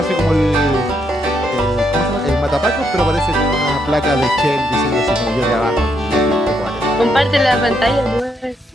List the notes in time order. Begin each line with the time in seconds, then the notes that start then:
Already playing: G3 B3 G4
0.03 B3 D4 G4 C5
0.19 G1 G2 D4 B4
0.53 D3 G3 B3 G4 A4 D5 G5
0.73 B3 F#4 G4
0.88 D2 D3 G3 G4
1.08 D4 F#4
1.23 D3 G3 B3 G4 A4 D5 G5
1.43 D4 C5
1.58 G1 G2 G3 B4
1.77 D4 D5
1.93 D3 G3 B3 G4 D5 G5
2.12 B3 G4
2.28 D2 D3 D4 D5
2.48 G3 D#5
2.63 D3 G3 B3 G4 D5 E5 G5
2.82 D4 F#5
2.98 G1 G2 G3 G5
3.17 D4 A5
3.33 D3 G3 B3 G4 D5 G5 B5
3.52 B3 G4 C6
3.67 D2 D3 D4 B5
3.87 G3 D5
4.02 D3 G3 B3 G4 D5 G5
4.22 B3 D4 G4 B5
4.37 D2 D3 D4 A5
4.58 D4
4.72 D3 A3 D4 F#4 D5 F#5
4.92 D4 F#4 E5
5.07 A1 A2 G3 D5
5.15 A3
5.27 D4 C5
5.41 D3 A3 D4 F#4 B4 D5 F#5
5.60 D4 F#4 A#4
5.77 D2 D3 A3 A4
5.96 G4
6.10 D3 A3 D4 F#4 D5 F#5
6.30 A3 D4 E4 F#4
6.46 A1 A2 D4 F#4
6.66 A3 G4
6.81 D3 A3 D4 F#4 A4 D5 F#5
7.01 D4 A#4
7.16 G1 G2 D4 B4
7.35 G4 D5
7.50 G1 D3 G3 B3 G4 D5 G5
7.70 B3 G4 C5
7.86 A1 A2 G3 B4
8.06 D4 C5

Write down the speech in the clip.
así como el, el. ¿Cómo se llama? El matapacos, pero parece con una placa de Shell diciendo así como yo trabajo aquí y atiende, te puedo atender. Comparte la pantalla, pues.